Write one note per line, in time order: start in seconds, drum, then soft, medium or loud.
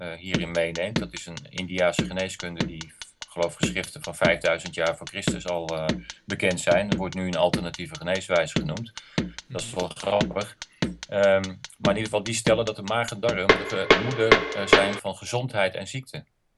0.34 kick loud
0.34 closed hi-hat medium
0.55 closed hi-hat medium
0.75 closed hi-hat medium
0.96 kick medium
0.96 closed hi-hat medium
1.17 closed hi-hat medium
1.37 closed hi-hat medium
1.58 closed hi-hat medium
1.78 closed hi-hat medium
1.99 kick loud
1.99 closed hi-hat medium
2.19 closed hi-hat medium
2.40 closed hi-hat medium
2.60 kick medium
2.60 closed hi-hat medium
2.81 closed hi-hat medium
3.02 closed hi-hat medium
3.22 closed hi-hat medium
3.43 closed hi-hat medium
3.63 kick loud
3.63 closed hi-hat medium
3.84 closed hi-hat medium
4.04 closed hi-hat medium
4.25 kick loud
4.25 closed hi-hat medium
4.45 closed hi-hat medium
4.66 closed hi-hat medium
4.87 closed hi-hat medium
5.07 closed hi-hat medium
5.28 kick loud
5.28 closed hi-hat medium
5.48 closed hi-hat medium
5.69 closed hi-hat medium
5.89 kick medium
5.89 closed hi-hat medium
6.10 closed hi-hat medium
6.30 closed hi-hat medium
6.51 closed hi-hat medium
6.71 kick medium
6.71 closed hi-hat medium
6.92 kick loud
6.92 closed hi-hat medium
7.12 closed hi-hat medium
7.33 closed hi-hat medium
7.54 kick medium
7.54 closed hi-hat medium
7.74 closed hi-hat medium
7.95 closed hi-hat medium
8.15 closed hi-hat medium
8.36 closed hi-hat medium
8.56 kick loud
8.56 closed hi-hat medium
8.77 closed hi-hat medium
8.97 closed hi-hat medium
9.18 kick medium
9.18 closed hi-hat medium
9.38 closed hi-hat medium
9.59 closed hi-hat medium
9.80 closed hi-hat medium
10.00 closed hi-hat medium
10.21 kick loud
10.21 closed hi-hat medium
10.41 closed hi-hat medium
10.62 closed hi-hat medium
10.82 kick medium
10.82 closed hi-hat medium
11.03 closed hi-hat medium
11.23 closed hi-hat medium
11.44 closed hi-hat medium
11.64 closed hi-hat medium
11.85 kick loud
11.85 closed hi-hat medium
12.06 closed hi-hat medium
12.26 closed hi-hat medium
12.47 kick loud
12.47 closed hi-hat medium
12.67 closed hi-hat medium
12.88 closed hi-hat medium
13.08 closed hi-hat medium
13.29 kick medium
13.29 closed hi-hat medium
13.49 kick medium
13.49 snare soft
13.49 closed hi-hat medium
13.70 closed hi-hat medium
13.90 kick loud
13.90 snare soft
13.90 closed hi-hat medium
14.11 closed hi-hat medium
14.32 kick medium
14.32 snare soft
14.32 closed hi-hat medium
14.52 closed hi-hat medium
14.73 kick medium
14.73 snare medium
14.73 closed hi-hat medium
14.93 closed hi-hat medium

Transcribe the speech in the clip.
hierin meeneemt, dat is een Indiaanse geneeskunde die geloof geschriften van 5000 jaar voor Christus al bekend zijn. wordt nu een alternatieve geneeswijze genoemd. Dat is wel grappig. Um, maar in ieder geval, die stellen dat de maag en darm de moeder zijn van gezondheid en ziekte.